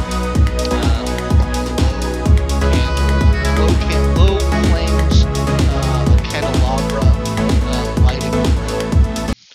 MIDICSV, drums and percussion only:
0, 0, Header, 1, 2, 480
1, 0, Start_track
1, 0, Key_signature, 4, "minor"
1, 0, Tempo, 476190
1, 354, Time_signature, 4, 2, 24, 8
1, 9404, End_track
2, 0, Start_track
2, 0, Title_t, "Drums"
2, 114, Note_on_c, 9, 46, 91
2, 114, Note_on_c, 9, 51, 83
2, 215, Note_off_c, 9, 46, 0
2, 215, Note_off_c, 9, 51, 0
2, 234, Note_on_c, 9, 42, 55
2, 335, Note_off_c, 9, 42, 0
2, 354, Note_on_c, 9, 36, 116
2, 354, Note_on_c, 9, 42, 83
2, 454, Note_off_c, 9, 42, 0
2, 455, Note_off_c, 9, 36, 0
2, 474, Note_on_c, 9, 26, 63
2, 474, Note_on_c, 9, 42, 39
2, 574, Note_off_c, 9, 26, 0
2, 574, Note_off_c, 9, 42, 0
2, 593, Note_on_c, 9, 46, 106
2, 593, Note_on_c, 9, 51, 85
2, 694, Note_off_c, 9, 46, 0
2, 694, Note_off_c, 9, 51, 0
2, 713, Note_on_c, 9, 42, 57
2, 814, Note_off_c, 9, 42, 0
2, 833, Note_on_c, 9, 38, 124
2, 834, Note_on_c, 9, 36, 115
2, 834, Note_on_c, 9, 42, 88
2, 934, Note_off_c, 9, 38, 0
2, 935, Note_off_c, 9, 36, 0
2, 935, Note_off_c, 9, 42, 0
2, 954, Note_on_c, 9, 42, 40
2, 1055, Note_off_c, 9, 42, 0
2, 1074, Note_on_c, 9, 46, 94
2, 1074, Note_on_c, 9, 51, 86
2, 1175, Note_off_c, 9, 46, 0
2, 1175, Note_off_c, 9, 51, 0
2, 1194, Note_on_c, 9, 26, 79
2, 1194, Note_on_c, 9, 42, 59
2, 1295, Note_off_c, 9, 26, 0
2, 1295, Note_off_c, 9, 42, 0
2, 1314, Note_on_c, 9, 36, 118
2, 1314, Note_on_c, 9, 42, 85
2, 1415, Note_off_c, 9, 36, 0
2, 1415, Note_off_c, 9, 42, 0
2, 1434, Note_on_c, 9, 42, 40
2, 1535, Note_off_c, 9, 42, 0
2, 1554, Note_on_c, 9, 46, 108
2, 1554, Note_on_c, 9, 51, 84
2, 1655, Note_off_c, 9, 46, 0
2, 1655, Note_off_c, 9, 51, 0
2, 1673, Note_on_c, 9, 38, 39
2, 1674, Note_on_c, 9, 42, 59
2, 1774, Note_off_c, 9, 38, 0
2, 1775, Note_off_c, 9, 42, 0
2, 1793, Note_on_c, 9, 38, 121
2, 1794, Note_on_c, 9, 36, 122
2, 1794, Note_on_c, 9, 42, 86
2, 1894, Note_off_c, 9, 38, 0
2, 1895, Note_off_c, 9, 36, 0
2, 1895, Note_off_c, 9, 42, 0
2, 1914, Note_on_c, 9, 42, 39
2, 2015, Note_off_c, 9, 42, 0
2, 2033, Note_on_c, 9, 46, 88
2, 2033, Note_on_c, 9, 51, 83
2, 2134, Note_off_c, 9, 46, 0
2, 2134, Note_off_c, 9, 51, 0
2, 2154, Note_on_c, 9, 42, 57
2, 2255, Note_off_c, 9, 42, 0
2, 2274, Note_on_c, 9, 36, 126
2, 2274, Note_on_c, 9, 42, 83
2, 2375, Note_off_c, 9, 36, 0
2, 2375, Note_off_c, 9, 42, 0
2, 2394, Note_on_c, 9, 26, 62
2, 2394, Note_on_c, 9, 42, 38
2, 2495, Note_off_c, 9, 26, 0
2, 2495, Note_off_c, 9, 42, 0
2, 2514, Note_on_c, 9, 46, 111
2, 2514, Note_on_c, 9, 51, 80
2, 2614, Note_off_c, 9, 46, 0
2, 2614, Note_off_c, 9, 51, 0
2, 2634, Note_on_c, 9, 42, 57
2, 2734, Note_off_c, 9, 42, 0
2, 2753, Note_on_c, 9, 38, 127
2, 2754, Note_on_c, 9, 36, 121
2, 2754, Note_on_c, 9, 42, 84
2, 2854, Note_off_c, 9, 38, 0
2, 2854, Note_off_c, 9, 42, 0
2, 2855, Note_off_c, 9, 36, 0
2, 2874, Note_on_c, 9, 42, 40
2, 2974, Note_off_c, 9, 42, 0
2, 2994, Note_on_c, 9, 46, 100
2, 2994, Note_on_c, 9, 51, 81
2, 3095, Note_off_c, 9, 46, 0
2, 3095, Note_off_c, 9, 51, 0
2, 3114, Note_on_c, 9, 26, 78
2, 3114, Note_on_c, 9, 42, 55
2, 3215, Note_off_c, 9, 26, 0
2, 3215, Note_off_c, 9, 42, 0
2, 3234, Note_on_c, 9, 36, 125
2, 3234, Note_on_c, 9, 42, 83
2, 3335, Note_off_c, 9, 36, 0
2, 3335, Note_off_c, 9, 42, 0
2, 3354, Note_on_c, 9, 42, 41
2, 3455, Note_off_c, 9, 42, 0
2, 3474, Note_on_c, 9, 46, 109
2, 3474, Note_on_c, 9, 51, 81
2, 3575, Note_off_c, 9, 46, 0
2, 3575, Note_off_c, 9, 51, 0
2, 3594, Note_on_c, 9, 26, 68
2, 3594, Note_on_c, 9, 42, 56
2, 3695, Note_off_c, 9, 26, 0
2, 3695, Note_off_c, 9, 42, 0
2, 3713, Note_on_c, 9, 38, 127
2, 3713, Note_on_c, 9, 42, 84
2, 3714, Note_on_c, 9, 36, 124
2, 3813, Note_off_c, 9, 38, 0
2, 3814, Note_off_c, 9, 36, 0
2, 3814, Note_off_c, 9, 42, 0
2, 3834, Note_on_c, 9, 42, 39
2, 3934, Note_off_c, 9, 42, 0
2, 3954, Note_on_c, 9, 46, 92
2, 3954, Note_on_c, 9, 51, 81
2, 4055, Note_off_c, 9, 46, 0
2, 4055, Note_off_c, 9, 51, 0
2, 4074, Note_on_c, 9, 42, 56
2, 4175, Note_off_c, 9, 42, 0
2, 4194, Note_on_c, 9, 36, 126
2, 4194, Note_on_c, 9, 42, 81
2, 4294, Note_off_c, 9, 36, 0
2, 4295, Note_off_c, 9, 42, 0
2, 4314, Note_on_c, 9, 26, 63
2, 4314, Note_on_c, 9, 42, 37
2, 4415, Note_off_c, 9, 26, 0
2, 4415, Note_off_c, 9, 42, 0
2, 4434, Note_on_c, 9, 46, 115
2, 4434, Note_on_c, 9, 51, 79
2, 4535, Note_off_c, 9, 46, 0
2, 4535, Note_off_c, 9, 51, 0
2, 4554, Note_on_c, 9, 42, 55
2, 4655, Note_off_c, 9, 42, 0
2, 4673, Note_on_c, 9, 36, 124
2, 4673, Note_on_c, 9, 38, 125
2, 4674, Note_on_c, 9, 42, 84
2, 4774, Note_off_c, 9, 36, 0
2, 4774, Note_off_c, 9, 38, 0
2, 4775, Note_off_c, 9, 42, 0
2, 4794, Note_on_c, 9, 42, 38
2, 4895, Note_off_c, 9, 42, 0
2, 4914, Note_on_c, 9, 46, 99
2, 4914, Note_on_c, 9, 51, 79
2, 5015, Note_off_c, 9, 46, 0
2, 5015, Note_off_c, 9, 51, 0
2, 5033, Note_on_c, 9, 26, 75
2, 5033, Note_on_c, 9, 42, 56
2, 5134, Note_off_c, 9, 26, 0
2, 5134, Note_off_c, 9, 42, 0
2, 5153, Note_on_c, 9, 36, 126
2, 5153, Note_on_c, 9, 42, 83
2, 5253, Note_off_c, 9, 42, 0
2, 5254, Note_off_c, 9, 36, 0
2, 5273, Note_on_c, 9, 42, 39
2, 5374, Note_off_c, 9, 42, 0
2, 5393, Note_on_c, 9, 46, 116
2, 5393, Note_on_c, 9, 51, 78
2, 5494, Note_off_c, 9, 46, 0
2, 5494, Note_off_c, 9, 51, 0
2, 5513, Note_on_c, 9, 38, 41
2, 5514, Note_on_c, 9, 42, 55
2, 5614, Note_off_c, 9, 38, 0
2, 5614, Note_off_c, 9, 42, 0
2, 5633, Note_on_c, 9, 36, 126
2, 5633, Note_on_c, 9, 38, 124
2, 5633, Note_on_c, 9, 42, 82
2, 5733, Note_off_c, 9, 38, 0
2, 5734, Note_off_c, 9, 36, 0
2, 5734, Note_off_c, 9, 42, 0
2, 5753, Note_on_c, 9, 42, 38
2, 5854, Note_off_c, 9, 42, 0
2, 5873, Note_on_c, 9, 46, 100
2, 5873, Note_on_c, 9, 51, 79
2, 5974, Note_off_c, 9, 46, 0
2, 5974, Note_off_c, 9, 51, 0
2, 5993, Note_on_c, 9, 42, 54
2, 6094, Note_off_c, 9, 42, 0
2, 6113, Note_on_c, 9, 36, 127
2, 6113, Note_on_c, 9, 42, 75
2, 6214, Note_off_c, 9, 36, 0
2, 6214, Note_off_c, 9, 42, 0
2, 6234, Note_on_c, 9, 26, 66
2, 6234, Note_on_c, 9, 42, 36
2, 6335, Note_off_c, 9, 26, 0
2, 6335, Note_off_c, 9, 42, 0
2, 6354, Note_on_c, 9, 46, 112
2, 6354, Note_on_c, 9, 51, 76
2, 6454, Note_off_c, 9, 46, 0
2, 6454, Note_off_c, 9, 51, 0
2, 6474, Note_on_c, 9, 42, 54
2, 6574, Note_off_c, 9, 42, 0
2, 6592, Note_on_c, 9, 38, 127
2, 6593, Note_on_c, 9, 42, 76
2, 6594, Note_on_c, 9, 36, 124
2, 6693, Note_off_c, 9, 38, 0
2, 6694, Note_off_c, 9, 36, 0
2, 6694, Note_off_c, 9, 42, 0
2, 6713, Note_on_c, 9, 42, 39
2, 6814, Note_off_c, 9, 42, 0
2, 6833, Note_on_c, 9, 46, 105
2, 6833, Note_on_c, 9, 51, 79
2, 6934, Note_off_c, 9, 46, 0
2, 6934, Note_off_c, 9, 51, 0
2, 6953, Note_on_c, 9, 26, 78
2, 6953, Note_on_c, 9, 42, 53
2, 7054, Note_off_c, 9, 26, 0
2, 7054, Note_off_c, 9, 42, 0
2, 7073, Note_on_c, 9, 36, 127
2, 7073, Note_on_c, 9, 42, 80
2, 7174, Note_off_c, 9, 36, 0
2, 7174, Note_off_c, 9, 42, 0
2, 7193, Note_on_c, 9, 42, 36
2, 7293, Note_off_c, 9, 42, 0
2, 7313, Note_on_c, 9, 46, 117
2, 7313, Note_on_c, 9, 51, 77
2, 7414, Note_off_c, 9, 46, 0
2, 7414, Note_off_c, 9, 51, 0
2, 7433, Note_on_c, 9, 26, 68
2, 7433, Note_on_c, 9, 42, 53
2, 7533, Note_off_c, 9, 26, 0
2, 7533, Note_off_c, 9, 42, 0
2, 7552, Note_on_c, 9, 38, 125
2, 7553, Note_on_c, 9, 42, 81
2, 7554, Note_on_c, 9, 36, 127
2, 7653, Note_off_c, 9, 38, 0
2, 7654, Note_off_c, 9, 36, 0
2, 7654, Note_off_c, 9, 42, 0
2, 7673, Note_on_c, 9, 42, 37
2, 7774, Note_off_c, 9, 42, 0
2, 7793, Note_on_c, 9, 46, 100
2, 7793, Note_on_c, 9, 51, 79
2, 7894, Note_off_c, 9, 46, 0
2, 7894, Note_off_c, 9, 51, 0
2, 7913, Note_on_c, 9, 42, 52
2, 8014, Note_off_c, 9, 42, 0
2, 8033, Note_on_c, 9, 36, 127
2, 8033, Note_on_c, 9, 42, 75
2, 8134, Note_off_c, 9, 36, 0
2, 8134, Note_off_c, 9, 42, 0
2, 8154, Note_on_c, 9, 26, 68
2, 8154, Note_on_c, 9, 42, 35
2, 8254, Note_off_c, 9, 26, 0
2, 8254, Note_off_c, 9, 42, 0
2, 8273, Note_on_c, 9, 46, 109
2, 8273, Note_on_c, 9, 51, 77
2, 8374, Note_off_c, 9, 46, 0
2, 8374, Note_off_c, 9, 51, 0
2, 8394, Note_on_c, 9, 42, 51
2, 8494, Note_off_c, 9, 42, 0
2, 8512, Note_on_c, 9, 38, 121
2, 8513, Note_on_c, 9, 36, 125
2, 8513, Note_on_c, 9, 42, 79
2, 8613, Note_off_c, 9, 38, 0
2, 8614, Note_off_c, 9, 36, 0
2, 8614, Note_off_c, 9, 42, 0
2, 8634, Note_on_c, 9, 42, 37
2, 8734, Note_off_c, 9, 42, 0
2, 8754, Note_on_c, 9, 46, 99
2, 8754, Note_on_c, 9, 51, 79
2, 8855, Note_off_c, 9, 46, 0
2, 8855, Note_off_c, 9, 51, 0
2, 8874, Note_on_c, 9, 26, 84
2, 8874, Note_on_c, 9, 42, 52
2, 8975, Note_off_c, 9, 26, 0
2, 8975, Note_off_c, 9, 42, 0
2, 8993, Note_on_c, 9, 36, 127
2, 8994, Note_on_c, 9, 42, 77
2, 9094, Note_off_c, 9, 36, 0
2, 9095, Note_off_c, 9, 42, 0
2, 9114, Note_on_c, 9, 42, 37
2, 9215, Note_off_c, 9, 42, 0
2, 9234, Note_on_c, 9, 46, 116
2, 9234, Note_on_c, 9, 51, 79
2, 9334, Note_off_c, 9, 46, 0
2, 9334, Note_off_c, 9, 51, 0
2, 9353, Note_on_c, 9, 38, 37
2, 9353, Note_on_c, 9, 42, 53
2, 9404, Note_off_c, 9, 38, 0
2, 9404, Note_off_c, 9, 42, 0
2, 9404, End_track
0, 0, End_of_file